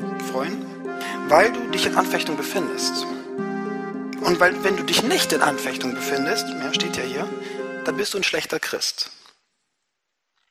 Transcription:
0.00 1.66 F3 medium
0.00 0.29 G3 medium
0.00 0.54 G4 medium
0.29 0.57 G4 medium
0.57 0.85 C4 medium
0.85 1.72 F4 medium
0.85 1.13 G4 medium
1.13 1.27 C4 medium
1.27 1.41 G4 medium
1.41 1.55 C4 medium
1.56 1.84 G4 medium
1.69 3.35 F3 medium
1.69 2.49 D#4 medium
1.98 2.12 C4 medium
2.12 2.26 G4 medium
2.27 2.40 C4 medium
2.41 2.55 G4 medium
2.53 2.68 C4 medium
2.53 3.13 F4 medium
2.68 2.82 G4 medium
2.82 2.96 C4 medium
2.97 3.10 G4 medium
3.10 3.38 C4 medium
3.38 5.03 F3 medium
3.38 3.66 G#3 medium
3.38 3.90 G4 medium
3.66 3.94 G#4 medium
3.94 4.22 C4 medium
4.22 4.50 G#4 medium
4.22 5.09 G#4 medium
4.51 4.65 C4 medium
4.65 4.79 G#4 medium
4.79 4.93 C4 medium
4.94 5.21 G#4 medium
5.06 6.72 F3 medium
5.06 5.59 C5 loud
5.36 5.49 C4 medium
5.51 5.64 G#4 medium
5.65 5.78 C4 medium
5.78 5.92 G#4 medium
5.84 5.91 G5 medium
5.91 6.06 C4 medium
5.91 6.71 F5 loud
6.07 6.20 G#4 medium
6.20 6.34 C4 medium
6.34 6.48 G#4 medium
6.48 6.76 C4 medium
6.74 8.02 F3 medium
6.74 7.04 G3 medium
6.74 7.62 G#4 medium
7.04 7.32 G4 medium
7.31 7.59 C4 medium
7.58 7.88 G4 medium
7.58 8.02 C5 medium
7.88 8.02 C4 medium

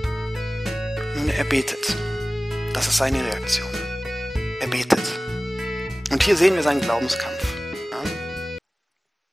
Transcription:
0.04 1.23 A1 medium
0.04 0.24 D#4 medium
0.04 0.33 A4 medium
0.04 kick loud
0.04 closed hi-hat medium
0.35 0.55 E4 medium
0.35 0.67 B4 medium
0.35 closed hi-hat medium
0.65 0.86 F#4 medium
0.65 0.98 C#5 medium
0.65 snare medium
0.65 closed hi-hat medium
0.96 1.17 F#4 medium
0.96 1.58 A4 medium
0.96 closed hi-hat medium
1.27 1.56 A1 medium
1.27 1.67 E4 medium
1.27 kick medium
1.27 closed hi-hat medium
1.58 2.78 G#4 medium
1.58 closed hi-hat medium
1.89 2.17 A1 medium
1.89 2.29 F#4 medium
1.89 snare medium
1.89 closed hi-hat medium
2.19 3.08 A1 medium
2.19 closed hi-hat medium
2.50 2.91 E4 medium
2.50 snare soft
2.50 closed hi-hat medium
2.81 closed hi-hat medium
3.12 4.31 B1 medium
3.12 3.33 D#4 medium
3.12 3.44 A4 medium
3.12 kick medium
3.12 closed hi-hat medium
3.43 3.63 E4 medium
3.43 4.01 B4 medium
3.43 closed hi-hat medium
3.74 3.94 F#4 medium
3.74 snare medium
3.74 closed hi-hat medium
4.05 4.25 F#4 medium
4.05 4.34 B4 medium
4.05 closed hi-hat medium
4.35 4.50 A1 medium
4.35 4.76 E4 medium
4.35 4.65 A4 medium
4.35 kick medium
4.35 closed hi-hat medium
4.66 5.29 B2 medium
4.66 4.75 F#4 medium
4.66 closed hi-hat soft
4.97 5.38 F#4 medium
4.97 5.86 A4 medium
4.97 snare medium
4.97 closed hi-hat medium
5.27 5.85 B1 medium
5.27 closed hi-hat medium
5.58 5.99 E4 medium
5.58 closed hi-hat medium
5.89 6.18 B1 medium
5.89 snare soft
5.89 closed hi-hat medium
6.20 7.40 E2 medium
6.20 6.40 D#4 medium
6.20 6.28 B4 medium
6.20 kick medium
6.20 closed hi-hat medium
6.50 6.71 E4 medium
6.50 6.57 C#5 medium
6.50 closed hi-hat medium
6.58 6.65 B4 medium
6.64 7.09 C#5 medium
6.82 7.02 F#4 medium
6.82 snare medium
6.82 closed hi-hat medium
7.12 7.33 F#4 medium
7.12 7.41 C#5 medium
7.12 snare soft
7.12 closed hi-hat medium
7.42 7.72 E2 medium
7.42 7.84 E4 medium
7.42 7.73 B4 medium
7.42 kick medium
7.42 snare soft
7.42 closed hi-hat medium
7.74 8.04 G#4 medium
7.74 snare soft
7.74 closed hi-hat medium
8.04 8.33 E2 medium
8.04 8.46 F#4 medium
8.04 8.58 B4 medium
8.04 snare medium
8.04 closed hi-hat medium
8.36 8.58 E2 medium
8.36 closed hi-hat medium

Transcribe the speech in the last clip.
Nun, er betet. Das ist seine Reaktion. Er betet. Und hier sehen wir seinen Glaubenskampf. Ja?